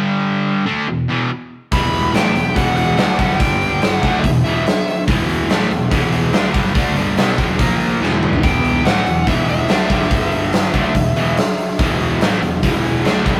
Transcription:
<<
  \new Staff \with { instrumentName = "Lead electric guitar" } { \time 4/4 \key e \minor \tempo 4 = 143 r1 | b''4 g''4 fis''8 fis''4. | g''4 fis''8.~ fis''32 dis''32 e''8 e''4. | r1 |
r1 | g''4 fis''4 e''8 e''4.~ | e''1~ | e''1 | }
  \new Staff \with { instrumentName = "Lead electric guitar" } { \clef bass \time 4/4 \key e \minor r1 | g4 b4 e8 e4. | g4 e8.~ e32 fis32 b,8 b,4. | r1 |
r1 | b4 e4 b,8 b,4.~ | b,1~ | b,1 | }
  \new Staff \with { instrumentName = "Distorted electric guitar" } { \clef bass \time 4/4 \key e \minor <g, d g>4. <d a d'>8 <e, b,>8 <e, b, e>8 r4 | <e, b, e>4 <a, e a>8 <e, b,>8 <e, b, e>4 <d a d'>8 <g, d g>8~ | <g, d g>4. <d a d'>8 <e, b,>8 <e, b, e>8 r4 | <e, b, e>4 <a, e a>8 <e, b,>8 <e, b, e>4 <d a d'>8 <g, d g>8 |
<d a d'>8 <g, d g>8 <b, fis b>8 <e, b, e>8 <ais, eis ais>4 <e, b, e>4 | <e, b, e>4 <a, e a>8 <e, b,>8 <e, b, e>4 <d a d'>8 <g, d g>8~ | <g, d g>4. <d a d'>8 <e, b,>8 <e, b, e>8 r4 | <e, b, e>4 <a, e a>8 <e, b,>8 <e, b, e>4 <d a d'>8 <g, d g>8 | }
  \new Staff \with { instrumentName = "Picked electric bass" } { \clef bass \time 4/4 \key e \minor r1 | e,,4 a,,8 e,,8 e,,4 d,8 g,,8~ | g,,4. d,8 e,,8 e,,8 r4 | e,,4 a,,8 e,,8 e,,4 d,8 g,,8 |
d,8 g,,8 b,,8 e,,8 ais,,4 e,,4 | e,,4 a,,8 e,,8 e,,4 d,8 g,,8~ | g,,4. d,8 e,,8 e,,8 r4 | e,,4 a,,8 e,,8 e,,4 d,8 g,,8 | }
  \new DrumStaff \with { instrumentName = "Drums" } \drummode { \time 4/4 r4 r4 r4 r4 | <hho bd>8 hho8 <hho sn>8 hho8 <hho bd>8 hho8 <hho sn>8 <hho bd>16 sn16 | <hho bd>8 hho8 <hho sn>8 <hho bd>8 <hho bd>8 hho8 <hho sn>8 hho8 | <hho bd>8 hho8 <hho sn>8 hho8 <hho bd>8 hho8 <hho sn>8 <hho bd>16 sn16 |
<hho bd>8 hho8 <hho sn>8 <hho bd>8 <hho bd>8 hho8 sn16 tommh16 toml16 tomfh16 | <hho bd>8 hho8 <hho sn>8 hho8 <hho bd>8 hho8 <hho sn>8 <hho bd>16 sn16 | <hho bd>8 hho8 <hho sn>8 <hho bd>8 <hho bd>8 hho8 <hho sn>8 hho16 sn16 | <hho bd>8 hho8 <hho sn>8 hho8 <hho bd>8 hho8 <hho sn>8 <hho bd>8 | }
>>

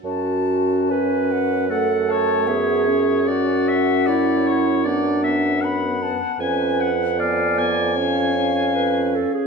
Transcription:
<<
  \new Staff \with { instrumentName = "Flute" } { \time 4/4 \key fis \minor \tempo 4 = 76 a''4 gis''8 fis''8 fis''8 a''8 e''4 | fis''2 fis''4 b''8 a''8 | gis''8 r8 gis''4 eis''2 | }
  \new Staff \with { instrumentName = "Oboe" } { \time 4/4 \key fis \minor r2 fis''8 cis''4. | d''8 e''8 d''8 cis''8 d''8 e''8 fis''4 | gis''8 fis''8 eis''8 gis''2 r8 | }
  \new Staff \with { instrumentName = "Clarinet" } { \time 4/4 \key fis \minor fis'4 b'4 a'4 gis'4 | fis'4 e'4 d'4. r8 | b'4 d''4 cis''4 b'8 a'16 gis'16 | }
  \new Staff \with { instrumentName = "French horn" } { \time 4/4 \key fis \minor cis'2 a4 b8 cis'8~ | cis'2 b8 b4. | cis'8 r8 b8 b8 cis'8 cis'4. | }
  \new Staff \with { instrumentName = "Bassoon" } { \clef bass \time 4/4 \key fis \minor fis,1~ | fis,1 | eis,2.~ eis,8 r8 | }
>>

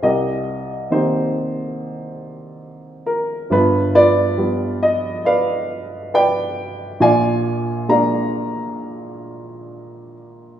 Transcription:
<<
  \new Staff \with { instrumentName = "Upright piano" } { \time 4/4 \key bes \mixolydian \tempo 4 = 68 << { ees''4 c''2~ c''8 bes'8 | b'8 d''4 ees''8 f''4 g''4 | aes''4 bes''2~ bes''8 r8 | } \\ { <g' bes'>4 <ees' g'>2~ <ees' g'>8 r8 | <b f'>8 <f' b'>4. <b' d''>4 <b' d''>4 | <d'' f''>4 <d'' f''>2~ <d'' f''>8 r8 | } >> }
  \new Staff \with { instrumentName = "Upright piano" } { \clef bass \time 4/4 \key bes \mixolydian c,4 <ees bes c'>2. | <g,, g,>4 <f g b>2. | <bes,, bes,>4 <aes bes d'>2. | }
>>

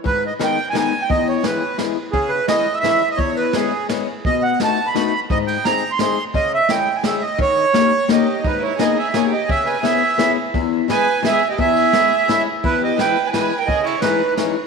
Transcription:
<<
  \new Staff \with { instrumentName = "Accordion" } { \time 3/4 \key cis \dorian \tempo 4 = 172 b'8 dis''8 g''8. gis''16 gis''8. g''16 | dis''8 cis''8 b'4 r4 | gis'8 b'8 dis''8. e''16 e''8. dis''16 | cis''8 b'8 gis'4 r4 |
dis''8 fis''8 a''8. b''16 b''8. r16 | dis''8 g''8 ais''8. bis''16 bis''8. r16 | dis''8 e''8 g''8. gis''16 e''8 dis''8 | cis''2 dis''4 |
b'8 cis''8 dis''8 e''8 cis''8 dis''8 | e''8 gis''8 e''4. r8 | r4 gis''4 \tuplet 3/2 { e''4 dis''8 } | e''2~ e''8 r8 |
b'8 dis''8 g''8. gis''16 gis''8. g''16 | dis''8 cis''8 b'4 r4 | }
  \new Staff \with { instrumentName = "Violin" } { \time 3/4 \key cis \dorian r2. | r2. | r2. | r2. |
r2. | r2. | r2. | r2 g'4 |
dis'8 e'8 gis'8 gis'8 gis'8 g'8 | gis'8 b'8 gis'4. r8 | r4 b'4 \tuplet 3/2 { gis'4 g'8 } | gis'2~ gis'8 r8 |
e'8 g'8 b'8. b'16 b'8. ais'16 | gis'8 e'8 dis'4 r4 | }
  \new Staff \with { instrumentName = "Steel-string acoustic guitar" } { \time 3/4 \key cis \dorian gis,4 <dis gis b dis'>8 r8 <dis gis b dis'>8 r8 | e,4 <e gis b e'>8 r8 <e gis b e'>8 r8 | cis4 <e gis cis' e'>8 r8 <e gis cis' e'>8 r8 | e,4 <gis b cis' e'>8 r8 <gis b cis' e'>8 r8 |
b,4 <a b dis' fis'>8 r8 <a b dis' fis'>8 r8 | gis,4 <gis bis dis' gis'>8 r8 <gis bis dis' gis'>8 r8 | cis4 <gis cis' e' gis'>8 r8 <gis cis' e' gis'>8 r8 | dis4 <ais cis' dis' g'>8 r8 <ais cis' dis' g'>8 r8 |
gis,4 <ais b dis' gis'>8 r8 <ais b dis' gis'>8 r8 | cis4 <b cis' e' gis'>8 r8 <b cis' e' gis'>8 r8 | e,4 <gis b e' gis'>8 r8 <gis b e' gis'>8 r8 | e,4 <gis b cis' e'>8 r8 <gis b cis' e'>8 r8 |
e,4 <e gis b e'>8 r8 <e gis b e'>8 r8 | cis4 <e gis cis' dis'>8 r8 <e gis cis' dis'>8 r8 | }
  \new DrumStaff \with { instrumentName = "Drums" } \drummode { \time 3/4 <bd cymr>4 <cymr sn>4 <cymr sn>4 | <bd cymr>8 cymr8 <cymr sn>4 <cymr sn>4 | <bd cymr>4 <cymr sn>4 <cymr sn>4 | <bd cymr>8 cymr8 <cymr sn>4 <cymr sn>4 |
<bd cymr>4 <cymr sn>4 <cymr sn>4 | <bd cymr>8 cymr8 <cymr sn>4 <cymr sn>4 | <bd cymr>4 <cymr sn>4 <cymr sn>4 | <bd cymr>8 cymr8 <cymr sn>4 <cymr sn>4 |
<bd cymr>4 <cymr sn>4 <cymr sn>4 | <bd cymr>8 cymr8 <cymr sn>4 <cymr sn>4 | <bd cymr>4 <cymr sn>4 <cymr sn>4 | <bd cymr>8 cymr8 <cymr sn>4 <cymr sn>4 |
<bd cymr>4 <cymr sn>4 <cymr sn>4 | <bd cymr>8 cymr8 <cymr sn>4 <cymr sn>4 | }
>>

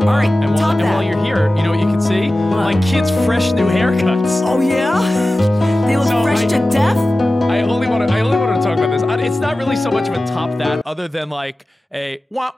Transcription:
\new Staff \with { instrumentName = "Nylon-string guitar" } { \time 4/4 \key e \major \tempo 4 = 89 << { \tuplet 3/2 { r8 e'4 } r2. | \tuplet 3/2 { r8 dis'4 } r2. | \tuplet 3/2 { r8 e'4 } r2. | \tuplet 3/2 { r8 fis'4 } r4 \tuplet 3/2 { r4 g'8 r4 a'8 } | } \\ { \tuplet 3/2 { gis,4 gis8 e'8 e8 gis8 gis,8 e'8 gis8 e'8 e8 gis8 } | \tuplet 3/2 { fis,4 b8 dis'8 fis8 b8 fis8 dis'8 b8 dis'8 fis8 b8 } | \tuplet 3/2 { gis,4 b8 e'8 gis8 b8 gis,8 e'8 b8 e'8 gis8 b8 } | \tuplet 3/2 { a,4 cis'8 fis'8 a8 cis'8 ais,8 cis'8 cis'8 b,8 dis'8 dis'8 } | } >> }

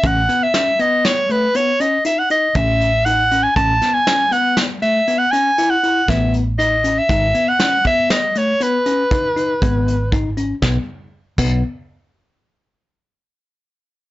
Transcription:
<<
  \new Staff \with { instrumentName = "Soprano saxophone" } { \time 7/4 \key a \lydian \tempo 4 = 119 fis''8. e''8. dis''8 cis''8 b'8 cis''8 dis''8 e''16 fis''16 dis''8 e''4 fis''8. gis''16 | a''8. gis''8. fis''8 r8 e''8. fis''16 gis''8. fis''8. e''8 r8 dis''8. e''16~ | e''8. fis''8. e''8 dis''8 cis''8 b'2. r4 | r1. r4 | }
  \new Staff \with { instrumentName = "Tine electric piano" } { \time 7/4 \key a \lydian cis'8 b8 cis'8 b4 a8 b8 cis'8 dis'8 dis'8 cis'4 dis'8 cis'8 | cis'8 b8 cis'8 b4 a8 b8 cis'8 e'8 e'8 b4 dis'8 cis'8 | dis'8 b8 cis'8 b4 a8 b8 cis'8 dis'8 dis'8 b4 dis'8 cis'8 | b8 r4 b8 r1 r4 | }
  \new Staff \with { instrumentName = "Fretless electric bass" } { \clef bass \time 7/4 \key a \lydian a,,8 r1 r8 a,,2 | a,,8 r1 r8 a,,2 | gis,,8 r1 r8 gis,,2 | b,,8 r4 b,,8 r1 r4 | }
  \new DrumStaff \with { instrumentName = "Drums" } \drummode { \time 7/4 <hh bd>8 hh8 <hh sn>8 hh8 <hh sn>8 hh8 hh8 hh8 hh8 hh8 <hh bd>8 hh8 hh8 hh8 | <hh bd>8 <hh sn>8 <hh sn>8 hh8 <hh sn>8 hh8 hh8 hh8 hh8 hh8 <hh bd sn>8 hh8 hh8 hh8 | <hh bd>8 hh8 <hh sn>8 <hh bd>8 <hh sn>8 hh8 hh8 hh8 <hh bd>8 hh8 <hh bd>8 hh8 <hh bd>8 hh8 | <bd sn>4 r8 <cymc bd>8 r4 r4 r4 r4 r4 | }
>>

